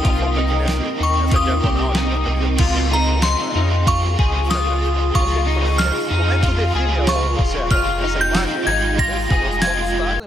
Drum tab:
CC |--------|x-------|--------|--------|
RD |--------|x-x-x-x-|x-x-x-x-|x-x-x-x-|
HH |x-x-x-x-|--------|--------|--------|
TB |--------|--x---x-|--x---x-|--x---x-|
SD |--o---o-|--o---o-|--o---o-|--o---o-|
BD |o---oo--|o---oo--|o---o--o|o---oo--|